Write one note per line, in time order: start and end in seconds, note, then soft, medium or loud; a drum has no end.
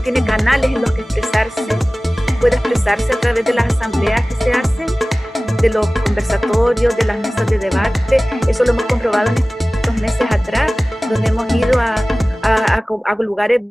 0.00 12.78 A4 medium
0.00 12.78 E5 medium
0.00 5.45 D6 medium
0.05 cabasa soft
0.15 0.25 E2 medium
0.15 0.19 A4 loud
0.15 open hi-hat medium
0.15 high tom medium
0.29 0.36 G1 medium
0.29 0.34 A4 medium
0.29 cross-stick medium
0.29 open hi-hat soft
0.29 cowbell medium
0.39 finger snap medium
0.39 kick loud
0.39 cabasa medium
0.52 0.59 A1 medium
0.52 0.55 A4 loud
0.52 cabasa soft
0.63 0.72 A1 medium
0.63 0.69 A4 medium
0.63 open hi-hat medium
0.63 cowbell medium
0.76 cross-stick soft
0.76 high tom medium
0.86 0.95 A1 loud
0.86 0.90 A4 loud
0.86 kick loud
0.86 cabasa medium
0.99 1.05 A4 medium
1.10 1.19 A1 medium
1.10 open hi-hat medium
1.23 1.26 A4 loud
1.23 cross-stick medium
1.23 cabasa soft
1.34 1.40 A4 medium
1.34 finger snap medium
1.34 kick loud
1.34 cabasa medium
1.57 1.61 A4 loud
1.57 open hi-hat medium
1.57 high tom medium
1.57 cowbell medium
1.70 1.78 A2 medium
1.70 1.75 A4 medium
1.70 cross-stick medium
1.70 cabasa soft
1.81 kick loud
1.81 cabasa medium
1.94 1.97 A4 loud
1.94 cabasa soft
2.04 2.13 E2 medium
2.04 2.11 A4 medium
2.04 open hi-hat medium
2.18 2.25 G1 medium
2.18 cross-stick soft
2.18 open hi-hat soft
2.28 2.32 A4 loud
2.28 finger snap medium
2.28 kick loud
2.28 high tom soft
2.28 cabasa medium
2.41 2.48 A1 medium
2.41 2.46 A4 medium
2.41 cabasa soft
2.52 2.61 A1 medium
2.52 open hi-hat medium
2.52 cowbell medium
2.65 2.68 A4 loud
2.65 cross-stick medium
2.65 high tom medium
2.75 2.84 A1 loud
2.75 2.82 A4 medium
2.75 kick loud
2.75 cabasa medium
2.89 cabasa soft
2.99 3.08 A1 medium
2.99 3.03 A4 loud
2.99 open hi-hat medium
3.12 3.17 A4 medium
3.12 cross-stick medium
3.12 cabasa soft
3.23 finger snap medium
3.23 kick loud
3.23 cabasa medium
3.36 3.39 A4 loud
3.36 cabasa soft
3.46 3.53 A4 medium
3.46 open hi-hat medium
3.46 high tom medium
3.46 cowbell medium
3.59 3.67 A2 medium
3.59 kick medium
3.59 cross-stick soft
3.59 cabasa soft
3.70 3.74 A4 loud
3.70 kick loud
3.70 cabasa medium
3.83 3.88 A4 medium
3.83 cabasa soft
3.93 4.02 E2 medium
3.93 4.03 A5 medium
3.93 open hi-hat medium
3.93 high tom medium
4.06 4.14 G1 medium
4.06 4.12 A4 medium
4.06 cross-stick medium
4.06 open hi-hat soft
4.06 cowbell loud
4.17 4.23 A5 medium
4.17 finger snap medium
4.17 kick loud
4.17 cabasa medium
4.30 4.37 A1 medium
4.30 cabasa soft
4.41 4.50 A1 medium
4.41 4.44 A4 loud
4.41 open hi-hat medium
4.41 cowbell medium
4.54 4.59 A4 medium
4.54 cross-stick medium
4.54 high tom medium
4.54 cabasa soft
4.64 4.73 A1 loud
4.64 4.71 A4 medium
4.64 kick loud
4.64 cabasa medium
4.88 4.97 A1 medium
4.88 4.92 A4 loud
4.88 open hi-hat medium
5.01 5.06 A4 medium
5.01 cross-stick medium
5.01 cabasa soft
5.12 finger snap loud
5.12 kick loud
5.12 cabasa medium
5.25 5.28 A4 loud
5.35 5.42 A4 medium
5.35 open hi-hat medium
5.35 high tom medium
5.35 cowbell loud
5.42 12.78 A5 medium
5.48 5.56 A2 medium
5.48 cross-stick soft
5.48 cabasa soft
5.59 5.63 A4 loud
5.59 kick loud
5.59 cabasa medium
5.72 5.77 A4 medium
5.72 cabasa soft
5.82 5.91 E2 medium
5.82 open hi-hat medium
5.95 6.03 G1 medium
5.95 5.99 A4 loud
5.95 cross-stick medium
5.95 open hi-hat soft
6.06 6.12 A4 medium
6.06 finger snap loud
6.06 kick loud
6.06 high tom medium
6.06 cabasa medium
6.19 6.26 A1 medium
6.19 cabasa soft
6.30 6.39 A1 medium
6.30 6.33 A4 loud
6.30 open hi-hat loud
6.30 cowbell loud
6.43 6.48 A4 medium
6.43 cross-stick medium
6.43 high tom medium
6.53 6.62 A1 loud
6.53 kick loud
6.53 cabasa medium
6.66 6.69 A4 loud
6.77 6.86 A1 medium
6.77 6.83 A4 medium
6.77 open hi-hat loud
6.90 cross-stick soft
6.90 cabasa soft
7.00 7.04 A4 loud
7.00 finger snap loud
7.00 kick loud
7.00 cabasa medium
7.14 7.19 A4 medium
7.24 open hi-hat loud
7.24 high tom medium
7.24 cowbell loud
7.37 7.44 A2 medium
7.37 7.40 A4 loud
7.37 cross-stick medium
7.37 cabasa soft
7.48 7.54 A4 medium
7.48 kick loud
7.48 cabasa medium
7.61 cabasa soft
7.71 7.80 E2 medium
7.71 7.75 A4 loud
7.71 open hi-hat medium
7.71 high tom medium
7.84 7.92 G1 medium
7.84 7.90 A4 medium
7.84 cross-stick medium
7.84 open hi-hat soft
7.84 cowbell loud
7.95 finger snap loud
7.95 kick loud
7.95 cabasa medium
8.08 8.15 A1 medium
8.08 8.11 A4 loud
8.08 cabasa soft
8.19 8.28 A1 medium
8.19 8.25 A4 medium
8.19 open hi-hat loud
8.19 cowbell loud
8.32 cross-stick soft
8.32 high tom medium
8.42 8.51 A1 loud
8.42 8.46 A4 loud
8.42 kick loud
8.42 cabasa medium
8.55 8.61 A4 medium
8.66 8.75 A1 medium
8.66 open hi-hat loud
8.79 8.82 A4 loud
8.79 cross-stick medium
8.79 cabasa soft
8.89 8.96 A4 medium
8.89 finger snap loud
8.89 kick loud
8.89 cabasa medium
9.13 9.17 A4 loud
9.13 open hi-hat loud
9.13 high tom medium
9.13 cowbell medium
9.26 9.33 A2 loud
9.26 9.31 A4 medium
9.26 cross-stick medium
9.26 cabasa soft
9.37 kick loud
9.37 cabasa medium
9.50 9.53 A4 loud
9.50 cabasa soft
9.60 9.69 E2 medium
9.60 9.67 A4 medium
9.60 open hi-hat loud
9.73 9.81 G1 medium
9.73 cross-stick soft
9.73 open hi-hat soft
9.84 9.88 A4 loud
9.84 finger snap medium
9.84 kick loud
9.84 high tom medium
9.84 cabasa medium
9.97 10.04 A1 medium
9.97 10.02 A4 medium
9.97 cabasa soft
10.08 10.17 A1 medium
10.08 open hi-hat loud
10.08 cowbell medium
10.21 10.24 A4 loud
10.21 cross-stick medium
10.21 high tom medium
10.31 10.40 A1 loud
10.31 10.38 A4 medium
10.31 kick loud
10.31 cabasa medium
10.44 cabasa soft
10.55 10.64 A1 medium
10.55 10.59 A4 loud
10.55 open hi-hat loud
10.68 10.73 A4 medium
10.68 cross-stick medium
10.68 cabasa soft
10.78 finger snap medium
10.78 kick loud
10.78 cabasa medium
10.92 10.95 A4 loud
11.02 11.09 A4 medium
11.02 open hi-hat medium
11.02 high tom medium
11.02 cowbell medium
11.15 11.22 A2 loud
11.15 cross-stick soft
11.15 cabasa soft
11.26 11.30 A4 loud
11.26 kick loud
11.26 cabasa medium
11.39 11.44 A4 medium
11.39 cabasa soft
11.49 11.58 E2 medium
11.49 11.56 E5 loud
11.49 open hi-hat medium
11.49 high tom medium
11.62 11.70 G1 medium
11.62 11.68 A4 medium
11.62 cross-stick medium
11.62 open hi-hat soft
11.62 cowbell medium
11.73 11.79 A4 medium
11.73 finger snap medium
11.73 kick loud
11.73 cabasa medium
11.86 cabasa soft
11.97 12.06 G1 medium
11.97 12.03 A4 medium
11.97 open hi-hat loud
11.97 cowbell medium
12.10 12.17 G1 medium
12.10 12.15 A5 medium
12.10 cross-stick medium
12.10 high tom medium
12.20 12.29 A1 loud
12.20 12.27 A4 medium
12.20 kick loud
12.20 cabasa medium
12.44 12.53 A1 medium
12.44 12.53 E5 medium
12.44 open hi-hat medium
12.57 12.62 A4 medium
12.57 cross-stick medium
12.57 cabasa soft
12.67 finger snap medium
12.67 kick loud
12.67 cabasa medium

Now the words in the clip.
tiene canales en los que expresarse pueda expresarse a través de las asambleas que se hacen, de los conversatorios, de las mesas de debate. Eso lo hemos comprobado en estos meses atrás, donde hemos ido a, lugares